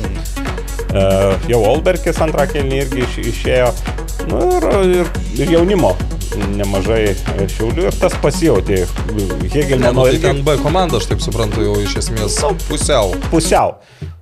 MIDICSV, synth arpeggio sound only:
0, 0, Header, 1, 2, 480
1, 0, Start_track
1, 0, Tempo, 425532
1, 47, Time_signature, 4, 2, 24, 8
1, 15330, End_track
2, 0, Start_track
2, 0, Title_t, "Synth arpeggio sound"
2, 0, Program_c, 0, 84
2, 49, Note_on_c, 0, 66, 82
2, 75, Note_off_c, 0, 66, 0
2, 172, Note_on_c, 0, 52, 102
2, 214, Note_off_c, 0, 52, 0
2, 411, Note_on_c, 0, 61, 106
2, 475, Note_off_c, 0, 61, 0
2, 527, Note_on_c, 0, 54, 87
2, 595, Note_off_c, 0, 54, 0
2, 1131, Note_on_c, 0, 54, 107
2, 1156, Note_off_c, 0, 54, 0
2, 1248, Note_on_c, 0, 54, 103
2, 1293, Note_off_c, 0, 54, 0
2, 1488, Note_on_c, 0, 66, 80
2, 1515, Note_off_c, 0, 66, 0
2, 1612, Note_on_c, 0, 52, 105
2, 1654, Note_off_c, 0, 52, 0
2, 1853, Note_on_c, 0, 61, 108
2, 1916, Note_off_c, 0, 61, 0
2, 1968, Note_on_c, 0, 54, 86
2, 2035, Note_off_c, 0, 54, 0
2, 2571, Note_on_c, 0, 54, 104
2, 2597, Note_off_c, 0, 54, 0
2, 2688, Note_on_c, 0, 54, 105
2, 2733, Note_off_c, 0, 54, 0
2, 2927, Note_on_c, 0, 66, 86
2, 2954, Note_off_c, 0, 66, 0
2, 3050, Note_on_c, 0, 52, 107
2, 3093, Note_off_c, 0, 52, 0
2, 3290, Note_on_c, 0, 61, 106
2, 3355, Note_off_c, 0, 61, 0
2, 3407, Note_on_c, 0, 54, 81
2, 3475, Note_off_c, 0, 54, 0
2, 4011, Note_on_c, 0, 54, 104
2, 4036, Note_off_c, 0, 54, 0
2, 4128, Note_on_c, 0, 54, 100
2, 4173, Note_off_c, 0, 54, 0
2, 4368, Note_on_c, 0, 66, 84
2, 4395, Note_off_c, 0, 66, 0
2, 4491, Note_on_c, 0, 52, 104
2, 4534, Note_off_c, 0, 52, 0
2, 4731, Note_on_c, 0, 61, 100
2, 4795, Note_off_c, 0, 61, 0
2, 4848, Note_on_c, 0, 54, 84
2, 4915, Note_off_c, 0, 54, 0
2, 5450, Note_on_c, 0, 54, 106
2, 5476, Note_off_c, 0, 54, 0
2, 5567, Note_on_c, 0, 54, 107
2, 5612, Note_off_c, 0, 54, 0
2, 5807, Note_on_c, 0, 54, 85
2, 5875, Note_off_c, 0, 54, 0
2, 6170, Note_on_c, 0, 61, 108
2, 6234, Note_off_c, 0, 61, 0
2, 6410, Note_on_c, 0, 54, 102
2, 6436, Note_off_c, 0, 54, 0
2, 6528, Note_on_c, 0, 54, 106
2, 6573, Note_off_c, 0, 54, 0
2, 6767, Note_on_c, 0, 66, 82
2, 6794, Note_off_c, 0, 66, 0
2, 6890, Note_on_c, 0, 52, 104
2, 6933, Note_off_c, 0, 52, 0
2, 7247, Note_on_c, 0, 54, 81
2, 7315, Note_off_c, 0, 54, 0
2, 7610, Note_on_c, 0, 61, 110
2, 7674, Note_off_c, 0, 61, 0
2, 7850, Note_on_c, 0, 54, 103
2, 7876, Note_off_c, 0, 54, 0
2, 7967, Note_on_c, 0, 54, 107
2, 8012, Note_off_c, 0, 54, 0
2, 8207, Note_on_c, 0, 66, 86
2, 8235, Note_off_c, 0, 66, 0
2, 8329, Note_on_c, 0, 52, 107
2, 8373, Note_off_c, 0, 52, 0
2, 8687, Note_on_c, 0, 54, 83
2, 8755, Note_off_c, 0, 54, 0
2, 9050, Note_on_c, 0, 61, 109
2, 9115, Note_off_c, 0, 61, 0
2, 9290, Note_on_c, 0, 54, 106
2, 9316, Note_off_c, 0, 54, 0
2, 9406, Note_on_c, 0, 54, 108
2, 9452, Note_off_c, 0, 54, 0
2, 9647, Note_on_c, 0, 66, 89
2, 9674, Note_off_c, 0, 66, 0
2, 9770, Note_on_c, 0, 52, 104
2, 9813, Note_off_c, 0, 52, 0
2, 10127, Note_on_c, 0, 54, 83
2, 10195, Note_off_c, 0, 54, 0
2, 10491, Note_on_c, 0, 61, 100
2, 10555, Note_off_c, 0, 61, 0
2, 10730, Note_on_c, 0, 54, 105
2, 10756, Note_off_c, 0, 54, 0
2, 10847, Note_on_c, 0, 54, 105
2, 10893, Note_off_c, 0, 54, 0
2, 11089, Note_on_c, 0, 66, 80
2, 11115, Note_off_c, 0, 66, 0
2, 11212, Note_on_c, 0, 52, 102
2, 11254, Note_off_c, 0, 52, 0
2, 11569, Note_on_c, 0, 54, 86
2, 11636, Note_off_c, 0, 54, 0
2, 11932, Note_on_c, 0, 61, 105
2, 11995, Note_off_c, 0, 61, 0
2, 12171, Note_on_c, 0, 54, 104
2, 12197, Note_off_c, 0, 54, 0
2, 12288, Note_on_c, 0, 54, 102
2, 12333, Note_off_c, 0, 54, 0
2, 12528, Note_on_c, 0, 66, 87
2, 12555, Note_off_c, 0, 66, 0
2, 12650, Note_on_c, 0, 52, 100
2, 12693, Note_off_c, 0, 52, 0
2, 13007, Note_on_c, 0, 54, 81
2, 13075, Note_off_c, 0, 54, 0
2, 13371, Note_on_c, 0, 61, 109
2, 13435, Note_off_c, 0, 61, 0
2, 13611, Note_on_c, 0, 54, 106
2, 13637, Note_off_c, 0, 54, 0
2, 13728, Note_on_c, 0, 54, 107
2, 13773, Note_off_c, 0, 54, 0
2, 13969, Note_on_c, 0, 66, 88
2, 13995, Note_off_c, 0, 66, 0
2, 14092, Note_on_c, 0, 52, 101
2, 14134, Note_off_c, 0, 52, 0
2, 14449, Note_on_c, 0, 54, 87
2, 14516, Note_off_c, 0, 54, 0
2, 14812, Note_on_c, 0, 61, 110
2, 14875, Note_off_c, 0, 61, 0
2, 15051, Note_on_c, 0, 54, 106
2, 15076, Note_off_c, 0, 54, 0
2, 15168, Note_on_c, 0, 54, 106
2, 15213, Note_off_c, 0, 54, 0
2, 15330, End_track
0, 0, End_of_file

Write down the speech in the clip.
Mm. Uh, jau Olberkis antrą kelnį irgi iš, išėjo. Nu ir, ir, ir jaunimo nemažai e, šiaulių ir tas pasijauti. Ne, Hegelmano nu, tai irgi ten B komanda, aš taip suprantu, jau iš esmės Nu, pusiau. pusiau.